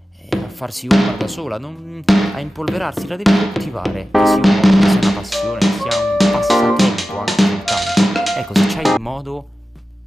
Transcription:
0.33 kick loud
0.91 snare loud
1.21 kick loud
2.09 snare loud
2.68 kick loud
2.97 kick medium
3.26 snare loud
3.56 kick loud
3.85 kick loud
4.14 4.34 G#3 loud
4.14 4.34 C4 medium
4.14 4.34 D#4 medium
4.14 4.34 G4 loud
4.44 snare medium
4.64 snare medium
4.70 snare medium
4.73 snare soft
4.80 snare soft
4.83 snare medium
4.92 snare soft
5.03 snare soft
5.03 closed hi-hat medium
5.32 5.52 D5 medium
5.32 closed hi-hat medium
5.62 snare soft
5.62 closed hi-hat medium
5.81 6.48 D5 medium
5.91 closed hi-hat medium
6.20 snare soft
6.20 closed hi-hat medium
6.50 6.69 A#3 loud
6.50 6.69 D4 medium
6.50 6.69 F4 medium
6.50 6.69 G4 loud
6.50 6.62 C5 medium
6.50 closed hi-hat medium
6.69 6.76 C5 medium
6.79 snare medium
6.79 closed hi-hat medium
6.98 closed hi-hat medium
7.28 cross-stick soft
7.28 closed hi-hat medium
7.39 snare medium
7.39 closed hi-hat medium
7.68 7.80 F5 medium
7.68 closed hi-hat medium
7.72 closed hi-hat medium
7.77 closed hi-hat soft
7.82 closed hi-hat soft
7.87 7.93 F5 medium
7.87 closed hi-hat soft
7.89 closed hi-hat soft
7.92 closed hi-hat soft
7.94 snare medium
7.94 closed hi-hat soft
7.97 closed hi-hat medium
8.16 8.23 F5 medium
8.16 cross-stick soft
8.26 8.39 F5 medium
8.26 closed hi-hat medium
8.56 snare medium
8.56 closed hi-hat medium
8.85 8.97 C4 medium
8.85 8.97 D#4 medium
8.85 8.97 G4 medium
8.85 8.97 G#4 loud
8.85 cross-stick medium
8.85 closed hi-hat medium

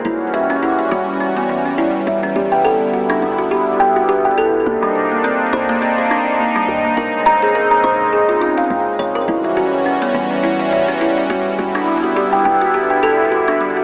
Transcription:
0.05 0.17 E1 medium
0.05 2.33 E3 medium
0.05 4.62 G3 medium
0.05 2.33 C#4 medium
0.05 0.16 E4 medium
0.05 2.33 F#4 medium
0.34 0.40 E5 loud
0.50 0.62 C#4 medium
0.63 0.74 E4 medium
0.79 0.87 E5 medium
0.91 1.51 E1 medium
0.91 1.02 F#4 loud
1.20 1.31 C#4 medium
1.36 1.45 B3 medium
1.49 2.01 B1 medium
1.49 1.65 E3 medium
1.65 1.74 C#4 medium
1.78 1.89 E4 medium
2.07 2.29 G1 medium
2.07 2.13 E5 medium
2.23 2.35 C#4 loud
2.36 2.47 G1 loud
2.36 4.64 D3 medium
2.36 4.64 B3 medium
2.36 4.64 E4 medium
2.36 2.47 G4 medium
2.52 2.60 G5 medium
2.65 2.76 A4 medium
2.93 3.04 F#4 medium
3.10 3.18 D4 loud
3.22 3.74 G1 medium
3.22 3.38 G3 medium
3.38 3.47 F#4 medium
3.51 3.62 G4 loud
3.80 3.87 G5 loud
3.96 4.08 F#4 medium
4.09 4.20 G4 loud
4.25 4.34 G5 medium
4.38 4.49 A4 loud
4.66 4.78 C2 medium
4.66 6.95 A#3 medium
4.66 4.77 A#3 medium
4.66 6.95 C4 medium
4.66 6.95 D4 medium
4.66 9.24 D#4 medium
4.83 4.91 G3 loud
4.95 5.11 C3 medium
5.11 5.20 A#3 medium
5.24 5.35 C4 loud
5.53 6.12 C2 medium
5.53 5.60 C5 loud
5.69 5.81 A#3 loud
5.82 5.93 C4 medium
5.98 6.07 C5 medium
6.11 6.63 G1 medium
6.11 6.22 D4 loud
6.40 6.51 A#3 medium
6.56 6.64 G3 medium
6.68 6.90 D#2 medium
6.68 6.84 C3 medium
6.85 6.93 A#3 medium
6.97 7.09 A#1 medium
6.97 9.26 C#3 medium
6.97 9.26 G#3 medium
6.97 9.26 C4 medium
6.97 7.08 A#4 medium
7.26 7.33 A#5 loud
7.42 7.54 G#4 medium
7.55 7.66 A#4 loud
7.71 7.80 A#5 medium
7.84 8.36 A#1 medium
7.84 7.95 C5 loud
8.13 8.24 G#4 medium
8.29 8.37 F4 medium
8.41 8.52 F4 loud
8.58 8.66 F5 medium
8.70 8.92 F1 medium
8.70 8.81 F5 medium
8.99 9.11 F1 medium
8.99 9.10 C#5 loud
9.15 9.27 A#4 loud
9.28 9.40 E1 loud
9.28 11.56 E3 medium
9.28 13.84 G3 medium
9.28 11.56 C#4 medium
9.28 9.39 E4 medium
9.28 11.56 F#4 medium
9.44 9.53 E5 medium
9.57 9.68 F#4 medium
9.86 9.97 C#4 medium
10.02 10.10 B3 loud
10.15 10.74 E1 medium
10.15 10.30 E3 medium
10.31 10.39 C#4 medium
10.43 10.54 E4 loud
10.59 10.68 E5 medium
10.72 11.24 B1 medium
10.72 10.79 E5 loud
10.88 11.00 C#4 medium
11.01 11.12 E4 loud
11.17 11.26 E5 medium
11.30 11.52 G1 medium
11.30 11.41 F#4 loud
11.59 11.71 G1 loud
11.59 13.84 D3 medium
11.59 13.84 B3 medium
11.59 13.84 E4 medium
11.59 11.70 F#4 medium
11.75 11.84 D4 loud
11.88 12.03 G3 medium
12.04 12.12 F#4 medium
12.16 12.27 G4 loud
12.33 12.41 G5 medium
12.45 12.97 G1 medium
12.45 12.52 G5 loud
12.61 12.74 F#4 loud
12.74 12.85 G4 loud
12.90 12.99 G5 medium
13.03 13.14 A4 loud
13.32 13.43 F#4 medium
13.48 13.57 D4 loud
13.61 13.76 G3 medium
13.77 13.84 F#4 medium

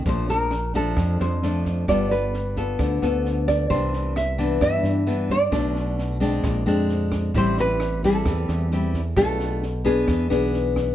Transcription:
0.06 0.93 A#1 medium
0.06 0.95 A#2 medium
0.06 0.51 F3 soft
0.06 0.51 A3 soft
0.06 0.51 D4 medium
0.06 0.28 C5 medium
0.06 kick medium
0.06 snare soft
0.29 0.76 A#4 medium
0.29 snare soft
0.51 cross-stick medium
0.51 snare soft
0.74 1.39 F3 medium
0.74 1.39 A3 medium
0.74 1.39 D4 medium
0.74 1.21 A4 medium
0.74 kick soft
0.74 snare soft
0.97 1.18 F2 medium
0.97 1.86 F2 soft
0.97 kick medium
0.97 cross-stick medium
0.97 snare soft
1.20 1.84 F2 medium
1.20 1.85 C5 medium
1.20 snare soft
1.42 1.85 F3 medium
1.42 1.85 A3 medium
1.42 1.85 D4 medium
1.42 snare soft
1.65 kick soft
1.65 snare soft
1.88 2.75 G1 medium
1.88 2.77 G3 medium
1.88 2.34 B3 medium
1.88 2.34 F4 soft
1.88 2.34 A4 medium
1.88 2.11 D5 medium
1.88 kick medium
1.88 cross-stick medium
1.88 snare soft
2.11 3.48 B4 medium
2.11 snare soft
2.34 snare soft
2.56 2.98 B3 medium
2.56 2.99 F4 medium
2.56 2.99 A4 medium
2.56 kick soft
2.56 snare soft
2.79 3.00 D2 medium
2.79 3.68 D3 soft
2.79 kick medium
2.79 cross-stick medium
2.79 snare soft
3.02 3.67 D2 medium
3.02 3.67 B3 medium
3.02 3.67 F4 soft
3.02 3.67 A4 medium
3.02 snare soft
3.25 snare soft
3.48 3.70 D5 medium
3.48 kick soft
3.48 cross-stick soft
3.48 snare soft
3.70 4.57 C2 medium
3.70 4.59 C3 soft
3.70 4.16 E3 soft
3.70 4.16 D4 medium
3.70 4.16 C5 medium
3.70 kick medium
3.70 snare soft
3.93 snare soft
4.16 4.59 E5 medium
4.16 cross-stick medium
4.16 snare soft
4.38 5.03 E3 medium
4.38 5.03 B3 medium
4.38 5.03 D4 medium
4.38 kick soft
4.38 snare soft
4.61 5.50 G2 medium
4.61 4.83 G2 medium
4.61 5.31 E5 medium
4.61 kick medium
4.61 cross-stick medium
4.61 snare soft
4.83 5.48 G2 medium
4.83 snare soft
5.07 5.36 E3 medium
5.07 5.36 B3 medium
5.07 5.36 D4 medium
5.07 snare soft
5.30 5.95 D5 medium
5.30 kick soft
5.30 snare soft
5.51 6.39 B1 medium
5.51 6.41 B2 soft
5.51 6.17 F#3 soft
5.51 6.17 A3 soft
5.51 6.17 D4 medium
5.51 kick medium
5.51 cross-stick medium
5.51 snare soft
5.75 snare soft
5.99 snare soft
6.20 6.62 G#3 medium
6.20 6.63 C4 medium
6.20 6.63 D4 medium
6.20 kick soft
6.20 snare soft
6.44 6.65 A#1 medium
6.44 7.32 A#2 soft
6.44 kick medium
6.44 cross-stick medium
6.44 snare soft
6.66 7.31 F2 medium
6.66 7.31 G#3 medium
6.66 7.31 C4 medium
6.66 7.31 D4 medium
6.66 snare soft
6.89 snare soft
7.12 kick soft
7.12 cross-stick medium
7.12 snare soft
7.34 8.22 A1 medium
7.34 8.23 A2 medium
7.34 7.99 G3 soft
7.34 7.99 C4 soft
7.34 8.00 E4 medium
7.34 7.57 C5 medium
7.34 kick medium
7.34 snare soft
7.57 8.01 B4 medium
7.57 snare soft
7.80 cross-stick medium
7.80 snare soft
8.03 8.68 G3 medium
8.03 8.68 C4 medium
8.03 8.68 E4 medium
8.03 9.16 A4 medium
8.03 kick soft
8.03 snare soft
8.26 8.47 E2 medium
8.26 9.15 E3 medium
8.26 kick medium
8.26 cross-stick medium
8.26 snare soft
8.49 9.13 E2 medium
8.49 snare soft
8.71 9.01 G3 medium
8.71 9.01 C4 soft
8.71 9.02 E4 medium
8.71 snare soft
8.94 kick soft
8.94 snare soft
9.17 10.04 B1 medium
9.17 10.06 B2 soft
9.17 9.62 A3 soft
9.17 9.63 D4 soft
9.17 9.63 F4 soft
9.17 9.81 A4 medium
9.17 kick medium
9.17 cross-stick medium
9.17 snare soft
9.40 snare soft
9.63 snare soft
9.85 10.27 B3 medium
9.85 10.27 D4 soft
9.85 10.50 G#4 medium
9.85 10.27 G#4 medium
9.85 kick soft
9.85 snare soft
10.08 10.29 E2 medium
10.08 10.94 E3 soft
10.08 kick medium
10.08 cross-stick medium
10.08 snare soft
10.30 10.94 B1 medium
10.30 10.94 B3 medium
10.30 10.94 D4 soft
10.30 10.94 G#4 medium
10.30 snare soft
10.53 snare soft
10.76 kick soft
10.76 cross-stick soft
10.76 snare soft

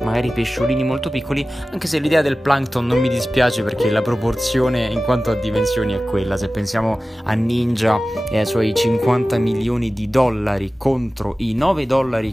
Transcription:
0.00 0.27 F#4 medium
0.00 0.27 D5 medium
0.24 0.78 D3 medium
0.28 0.56 F#4 medium
0.28 0.56 D5 medium
0.57 1.72 D5 loud
1.13 1.66 D3 medium
1.44 1.98 F#4 soft
1.73 1.98 D5 soft
2.03 2.55 C3 medium
2.03 5.52 G3 medium
2.03 5.55 G4 medium
2.03 2.91 C5 soft
2.91 3.43 C3 medium
2.91 3.19 C5 loud
3.20 3.48 D5 medium
3.50 3.78 C5 medium
3.76 4.29 C3 medium
3.76 4.06 C5 loud
4.07 4.36 D5 medium
4.36 4.62 C5 medium
4.63 5.16 C3 medium
4.63 4.93 C5 medium
4.96 5.24 D5 medium
5.26 5.54 C5 medium
5.53 6.05 G3 medium
5.53 7.29 B4 loud
5.83 9.00 B3 soft
6.41 6.93 G3 medium
7.28 7.80 G3 medium
7.87 8.16 A#4 loud
8.15 8.67 G3 medium
8.15 9.02 D5 medium
8.46 8.74 G4 medium
8.75 9.04 A#4 loud
9.02 9.55 G2 medium
9.02 9.65 G4 medium
9.32 9.61 D4 soft

